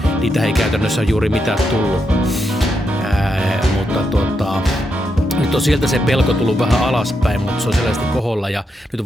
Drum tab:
CC |----------------|----------------|----------------|x---------------|
HH |xxox-xoxxxox-xox|xxox-xoxxxox-xox|xxox-xoxxxox----|-xox-xoxxxox-xox|
CP |----x-------x---|----x-------x---|----x-----------|----x-------x---|
SD |----o-------o---|----o-------o---|----o-------o---|----o----o--o---|
T1 |----------------|----------------|-------------o--|----------------|
T2 |----------------|----------------|--------------o-|----------------|
FT |----------------|----------------|---------------o|----------------|
BD |o---o---o---o---|o---o---o---o---|o---o---o---o---|o---o---o---o---|